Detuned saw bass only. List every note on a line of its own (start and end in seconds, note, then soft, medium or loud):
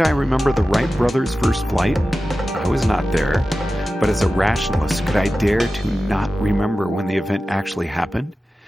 0.05 0.56 G1 loud
0.57 1.08 G1 loud
1.26 1.74 A1 loud
1.74 1.94 G#1 loud
1.96 2.46 G1 loud
2.65 2.81 G1 loud
2.82 3.33 G1 loud
3.34 3.85 G1 loud
4.04 4.72 A1 loud
4.73 5.07 G1 loud
5.08 5.59 G1 medium
5.60 6.60 G1 loud